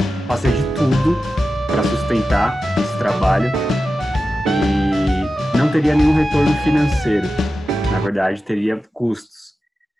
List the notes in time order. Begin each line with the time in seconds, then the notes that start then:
0.00 G2 C#4, snare
0.30 F#2, snare, closed hi-hat
0.45 E1 G#3 B3 D4 E4 G#4, kick, snare, closed hi-hat
0.76 G#1 D5, snare, closed hi-hat
0.91 G#1 C5, snare, closed hi-hat
1.22 A1 C5, snare, closed hi-hat
1.37 B1 D5, kick, snare, closed hi-hat
1.68 D2 G#3 B3 D4 E4 G#4 D5, snare, closed hi-hat
1.84 C#2 D5, snare, closed hi-hat
2.15 B1, snare, closed hi-hat
2.30 D2 E5, kick, closed hi-hat
2.47 F#5
2.61 F#2 E5, snare, closed hi-hat
2.76 A2 D5, snare, closed hi-hat
3.08 B2 F#4 A4 D5, snare, closed hi-hat
3.23 C3, kick, closed hi-hat
3.39 E5
3.53 A2 A3 C4 D4 F#4 A4 D#5, snare, closed hi-hat
3.69 C3 E5, snare, closed hi-hat
3.85 D5
4.00 B1 F#5, snare, closed hi-hat
4.15 A1 A5, kick, closed hi-hat
4.45 C#2 A3 C#4 E4 G4 A4 G5, snare, closed hi-hat
4.61 C#2, snare, closed hi-hat
4.92 C#2 E5, snare, closed hi-hat
5.07 D2 F#5, kick, closed hi-hat
5.22 D#5
5.38 C3 D5, snare, closed hi-hat
5.53 B2 E5, snare, closed hi-hat
5.84 D2 G#5, snare, closed hi-hat
5.99 E1, kick, snare, closed hi-hat
6.30 G#1, snare, closed hi-hat
6.45 B1 B4, snare, closed hi-hat
6.62 C#5
6.76 C#2, snare, closed hi-hat
6.92 D2 B4, kick, closed hi-hat
7.02 F#5
7.22 B1 G#4, snare, closed hi-hat
7.37 D2, snare, closed hi-hat
7.68 G#1 G3 A3 C#4 E4 G4, snare, closed hi-hat
7.84 A1 B5, kick, snare, ride
8.02 A5